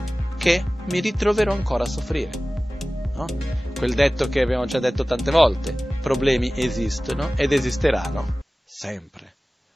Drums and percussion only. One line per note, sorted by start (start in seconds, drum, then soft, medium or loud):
0.08 closed hi-hat soft
0.19 kick loud
0.43 closed hi-hat medium
0.67 kick loud
0.91 closed hi-hat medium
1.14 kick loud
1.38 closed hi-hat medium
1.62 kick loud
1.86 closed hi-hat medium
1.98 closed hi-hat soft
2.10 kick loud
2.33 closed hi-hat medium
2.57 kick loud
2.81 closed hi-hat medium
3.05 kick loud
3.29 closed hi-hat medium
3.52 kick loud
3.76 closed hi-hat medium
3.89 closed hi-hat soft
4.00 kick loud
4.24 closed hi-hat medium
4.48 kick loud
4.71 closed hi-hat medium
4.95 kick loud
5.19 closed hi-hat medium
5.43 kick loud
5.67 closed hi-hat medium
5.79 closed hi-hat soft
5.90 kick loud
6.14 closed hi-hat medium
6.38 kick loud
6.62 closed hi-hat medium
6.86 kick loud
7.10 closed hi-hat medium
7.33 kick loud
7.57 closed hi-hat medium
7.70 closed hi-hat soft
7.81 kick loud
8.05 closed hi-hat medium
8.29 kick loud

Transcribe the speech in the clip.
che mi ritroverò ancora a soffrire. No? Quel detto che abbiamo già detto tante volte, problemi esistono ed esisteranno sempre.